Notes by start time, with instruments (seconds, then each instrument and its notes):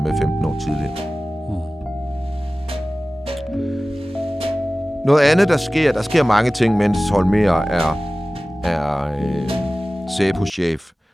0.07 upright bass G#1, tine electric piano F3 A#3 D#4 G5, brush sweep
0.12 tine electric piano G4
0.69 tine electric piano F5
0.94 upright bass D#2, snare, hi-hat pedal
0.99 tine electric piano D#5
1.81 upright bass C2, brush sweep
1.86 tine electric piano F5
2.68 tine electric piano D#5, snare, hi-hat pedal
3.26 tine electric piano C#5, snare
3.48 tine electric piano A#3 C#4
3.53 upright bass F#1, tine electric piano E4, brush sweep
3.59 tine electric piano G#4
4.15 tine electric piano E5
4.40 tine electric piano E5, snare, hi-hat pedal
4.95 muted upright bass stroke
5.23 upright bass A#1, tine electric piano E4 F#4 A#4, brush sweep
5.28 tine electric piano F#5
6.09 tine electric piano F#5, snare, hi-hat pedal
6.68 tine electric piano G#5
6.92 upright bass F1, tine electric piano F3 A#3 D#4 G#4 G#5, brush sweep, snare
7.53 tine electric piano G5
7.78 tine electric piano F5, snare, hi-hat pedal
8.33 upright bass C2, snare
8.62 upright bass D2, tine electric piano G#5, brush sweep, snare
9.19 tine electric piano F#3 B3 E4 G#4
9.48 tine electric piano E5, snare, hi-hat pedal
10.08 tine electric piano F#5
10.32 upright bass G1, tine electric piano F3 A#3 D#4 F5, brush sweep
10.37 tine electric piano G4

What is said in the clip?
med 15 år tidligere. Mm. Noget andet, der sker, der sker mange ting, mens Holmer er, er øh, SEPO-chef.